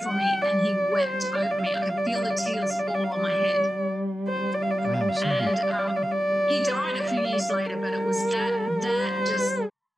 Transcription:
0.00 0.44 G5 medium
0.04 6.95 G3 medium
0.42 0.94 D5 medium
0.92 1.37 C5 medium
1.36 1.44 D5 medium
1.43 1.53 F5 medium
1.51 1.61 D5 medium
1.59 1.68 F5 medium
1.66 1.75 D5 medium
1.74 1.84 F5 medium
1.82 1.91 D5 medium
1.90 1.99 F5 medium
1.98 2.08 D5 medium
2.07 2.17 F5 medium
2.16 2.25 D5 medium
2.23 2.32 F5 medium
2.30 2.40 D5 medium
2.39 2.48 F5 medium
2.46 2.55 D5 medium
2.53 2.64 F5 medium
2.62 2.72 D5 medium
2.70 2.81 F5 medium
2.79 2.89 D5 medium
2.88 2.96 F5 medium
2.95 3.06 D5 medium
3.04 3.14 F5 medium
3.12 3.89 D5 medium
4.28 4.56 C5 medium
4.54 4.64 D5 medium
4.63 4.72 F5 medium
4.71 4.80 D5 medium
4.78 4.86 F5 medium
4.85 4.96 D5 medium
4.94 5.03 F5 medium
5.01 5.10 D5 medium
5.09 5.18 F5 medium
5.17 5.25 D5 medium
5.24 5.32 F5 medium
5.30 5.41 D5 medium
5.40 5.48 F5 medium
5.46 5.55 D5 medium
5.53 5.64 F5 medium
5.63 5.72 D5 medium
5.70 5.80 F5 medium
5.79 5.89 D5 medium
5.87 5.98 F5 medium
5.96 6.04 D5 medium
6.03 6.13 F5 medium
6.11 6.70 D5 medium
6.68 7.01 C5 medium
6.96 9.70 G3 medium
7.00 7.09 D5 medium
7.08 7.19 F5 medium
7.17 7.26 D5 medium
7.25 7.34 F5 medium
7.33 7.42 D5 medium
7.40 7.51 F5 medium
7.50 7.68 D5 medium
7.66 8.89 A#4 medium
8.88 9.70 C5 medium

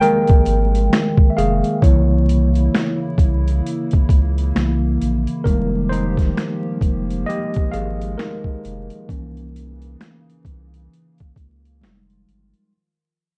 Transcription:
0.00 1.78 D#3 medium
0.00 1.79 D#3 medium
0.00 1.78 F3 soft
0.00 1.78 G#3 soft
0.00 1.78 G#3 medium
0.00 1.78 A#3 medium
0.00 11.78 A#3 medium
0.00 1.84 G4 medium
0.00 1.38 G#4 medium
0.00 1.28 A#4 medium
0.00 1.84 D#5 medium
0.00 1.37 F5 loud
0.00 1.78 G5 medium
0.00 1.27 G5 loud
0.00 closed hi-hat medium
0.27 kick medium
0.27 closed hi-hat soft
0.46 0.89 G#1 medium
0.46 closed hi-hat medium
0.75 closed hi-hat soft
0.93 finger snap medium
0.93 snare loud
0.93 closed hi-hat medium
1.17 kick medium
1.30 1.36 E5 medium
1.37 1.63 F1 medium
1.37 1.79 G#4 medium
1.37 1.83 F5 medium
1.37 closed hi-hat medium
1.64 closed hi-hat soft
1.82 2.69 C2 loud
1.82 2.46 C#3 medium
1.82 5.42 C#3 medium
1.82 2.46 E3 soft
1.82 2.47 A#3 medium
1.82 5.42 E4 medium
1.82 4.51 E4 medium
1.82 4.51 C#5 medium
1.82 kick loud
1.82 closed hi-hat medium
2.29 closed hi-hat medium
2.55 closed hi-hat medium
2.74 finger snap medium
2.74 snare loud
2.74 closed hi-hat medium
3.18 3.61 C2 loud
3.18 kick medium
3.18 closed hi-hat medium
3.48 closed hi-hat soft
3.67 closed hi-hat medium
3.91 kick medium
3.91 closed hi-hat soft
4.09 4.52 C#2 medium
4.09 kick medium
4.09 closed hi-hat medium
4.38 closed hi-hat soft
4.55 4.98 C2 medium
4.55 5.42 C#3 medium
4.55 5.42 E3 soft
4.55 5.42 A#3 medium
4.55 finger snap medium
4.55 snare medium
4.55 closed hi-hat medium
5.01 5.27 A#1 medium
5.01 closed hi-hat medium
5.27 closed hi-hat soft
5.44 6.33 F1 loud
5.44 6.78 D#3 medium
5.44 9.05 D#3 medium
5.44 9.06 F3 medium
5.44 6.78 G3 medium
5.44 6.78 G#3 soft
5.44 6.78 A#3 medium
5.44 5.88 D#4 medium
5.44 7.26 G4 medium
5.44 5.92 A#4 medium
5.44 kick loud
5.44 closed hi-hat medium
5.89 7.24 D#4 medium
5.89 7.31 C5 loud
5.89 closed hi-hat medium
6.17 kick loud
6.17 snare soft
6.17 closed hi-hat medium
6.37 finger snap medium
6.37 snare loud
6.37 closed hi-hat medium
6.81 7.25 F1 medium
6.81 kick medium
6.81 closed hi-hat medium
7.10 closed hi-hat soft
7.26 9.07 G#3 medium
7.26 7.70 G4 medium
7.26 7.69 D#5 loud
7.26 closed hi-hat medium
7.54 kick loud
7.54 closed hi-hat soft
7.72 8.16 G#1 medium
7.72 7.94 G#4 medium
7.72 7.92 F5 loud
7.72 closed hi-hat medium
8.01 closed hi-hat soft
8.18 11.78 D#4 medium
8.18 11.77 A#4 medium
8.18 finger snap medium
8.18 snare loud
8.18 closed hi-hat medium
8.44 kick medium
8.65 8.90 F1 medium
8.65 closed hi-hat medium
8.90 closed hi-hat soft
9.09 9.96 C2 loud
9.09 11.79 C#3 medium
9.09 10.41 E3 medium
9.09 11.79 E3 medium
9.09 10.42 A#3 soft
9.09 10.42 C#4 medium
9.09 kick loud
9.09 closed hi-hat medium
9.37 closed hi-hat soft
9.56 closed hi-hat medium
9.82 closed hi-hat medium
10.01 finger snap medium
10.01 snare loud
10.01 closed hi-hat medium
10.30 closed hi-hat soft
10.45 10.88 C2 medium
10.45 kick medium
10.45 closed hi-hat medium
10.74 closed hi-hat soft
10.94 closed hi-hat medium
11.18 kick medium
11.18 closed hi-hat soft
11.36 11.84 C#2 medium
11.36 kick medium
11.36 closed hi-hat medium
11.65 closed hi-hat soft
11.81 12.25 F1 loud
11.81 12.72 D#3 medium
11.81 12.72 F3 medium
11.81 12.68 G3 medium
11.81 12.69 G#3 soft
11.81 12.69 D#4 medium
11.81 12.72 F4 medium
11.81 finger snap medium
11.81 snare medium
11.81 closed hi-hat medium
12.10 closed hi-hat soft
12.28 12.53 G1 medium
12.28 closed hi-hat medium
12.54 closed hi-hat soft

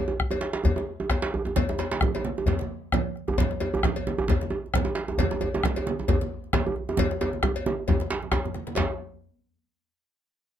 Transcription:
0.08 djembe tone medium
0.19 bombo rim loud
0.19 bombo low loud
0.19 djembe slap soft
0.31 bombo rim soft
0.31 cowbell medium
0.31 djembe tone medium
0.41 bombo rim soft
0.41 djembe slap medium
0.53 bombo rim soft
0.53 djembe slap loud
0.64 bombo rim soft
0.64 bombo low loud
0.64 cowbell medium
0.64 djembe tone medium
0.64 djembe bass medium
0.65 djembe bass medium
0.76 djembe slap medium
0.76 djembe tone medium
1.00 djembe slap soft
1.00 djembe tone medium
1.10 bombo rim loud
1.10 bombo low loud
1.10 cowbell medium
1.10 djembe slap medium
1.10 djembe tone medium
1.22 djembe slap loud
1.22 djembe slap soft
1.34 djembe bass medium
1.45 bombo rim soft
1.45 djembe slap soft
1.45 djembe tone medium
1.56 bombo low medium
1.56 cowbell medium
1.56 high conga medium
1.56 low conga medium
1.56 djembe bass medium
1.69 bombo rim soft
1.69 djembe slap medium
1.69 djembe tone medium
1.78 cowbell medium
1.78 djembe slap medium
1.78 djembe tone medium
1.91 djembe slap loud
1.91 high conga medium
2.01 bombo rim loud
2.01 bombo low loud
2.01 low conga medium
2.01 djembe bass medium
2.14 cowbell medium
2.14 djembe tone medium
2.25 high conga medium
2.37 djembe slap soft
2.37 high conga soft
2.37 djembe tone medium
2.46 bombo low loud
2.46 cowbell soft
2.46 djembe slap soft
2.46 djembe slap medium
2.46 djembe tone medium
2.46 djembe bass medium
2.46 low conga medium
2.59 djembe slap medium
2.59 high conga medium
2.92 bombo rim loud
2.92 bombo low loud
2.92 cowbell medium
2.92 djembe tone medium
2.92 high conga medium
2.92 low conga loud
3.16 bombo rim soft
3.16 high conga soft
3.28 bombo rim soft
3.28 djembe tone medium
3.28 djembe bass loud
3.38 bombo low loud
3.38 cowbell medium
3.38 djembe slap medium
3.38 high conga medium
3.38 djembe bass medium
3.38 low conga medium
3.51 bombo rim soft
3.51 djembe slap medium
3.60 cowbell medium
3.60 djembe tone medium
3.74 high conga medium
3.74 djembe bass loud
3.83 bombo rim loud
3.83 bombo low loud
3.83 djembe slap medium
3.83 low conga medium
3.96 cowbell medium
3.96 djembe tone medium
4.07 high conga medium
4.07 djembe tone medium
4.18 djembe slap soft
4.18 high conga soft
4.18 djembe bass loud
4.28 bombo low loud
4.28 cowbell medium
4.28 djembe slap medium
4.28 djembe slap soft
4.28 djembe tone medium
4.28 djembe bass medium
4.28 low conga medium
4.41 djembe slap medium
4.41 high conga medium
4.50 djembe tone medium
4.66 high conga soft
4.74 bombo rim loud
4.74 bombo low loud
4.74 cowbell medium
4.74 djembe tone medium
4.74 high conga medium
4.74 low conga medium
4.85 djembe tone loud
4.95 bombo rim soft
4.95 djembe slap medium
4.95 high conga soft
5.08 bombo rim soft
5.08 djembe tone medium
5.18 bombo low loud
5.18 cowbell medium
5.18 djembe tone medium
5.18 high conga medium
5.18 djembe bass medium
5.18 low conga medium
5.30 bombo rim soft
5.30 djembe slap medium
5.30 djembe tone medium
5.41 cowbell soft
5.41 djembe tone medium
5.41 djembe bass medium
5.54 djembe tone loud
5.54 high conga medium
5.63 bombo rim loud
5.63 bombo low loud
5.63 djembe slap medium
5.63 low conga medium
5.76 cowbell medium
5.76 djembe tone medium
5.86 djembe tone medium
5.86 high conga medium
5.99 djembe slap soft
5.99 high conga soft
5.99 djembe tone medium
6.08 bombo low loud
6.08 cowbell medium
6.08 djembe slap soft
6.08 djembe tone medium
6.08 djembe bass medium
6.08 low conga medium
6.08 djembe bass medium
6.21 djembe slap medium
6.21 high conga medium
6.44 high conga soft
6.53 bombo rim loud
6.53 bombo low loud
6.53 cowbell medium
6.53 djembe slap loud
6.53 high conga medium
6.53 djembe tone medium
6.53 low conga medium
6.67 djembe bass medium
6.76 bombo rim soft
6.76 high conga soft
6.89 bombo rim soft
6.89 djembe tone medium
6.97 bombo low loud
6.97 cowbell medium
6.97 high conga medium
6.97 djembe tone loud
6.97 low conga medium
6.97 djembe bass medium
7.10 bombo rim soft
7.10 djembe slap medium
7.21 cowbell medium
7.21 djembe tone loud
7.21 djembe tone medium
7.33 high conga medium
7.43 bombo rim loud
7.43 bombo low loud
7.43 djembe tone loud
7.43 low conga medium
7.56 cowbell medium
7.56 djembe tone medium
7.66 djembe slap soft
7.66 high conga medium
7.66 djembe tone loud
7.88 bombo low loud
7.88 cowbell medium
7.88 djembe tone medium
7.88 djembe tone loud
7.88 djembe bass medium
7.88 low conga medium
8.00 djembe slap medium
8.00 high conga medium
8.10 bombo rim soft
8.10 djembe slap loud
8.22 bombo rim soft
8.22 djembe slap soft
8.22 low conga soft
8.32 bombo rim loud
8.32 bombo low loud
8.32 cowbell soft
8.32 djembe slap loud
8.32 djembe bass soft
8.32 low conga medium
8.44 bombo rim soft
8.44 djembe bass medium
8.44 low conga medium
8.54 bombo rim soft
8.54 djembe slap medium
8.54 high conga medium
8.67 bombo rim soft
8.67 djembe slap medium
8.67 high conga medium
8.76 bombo low medium
8.76 cowbell medium
8.76 djembe slap loud
8.76 low conga medium
8.76 djembe bass medium

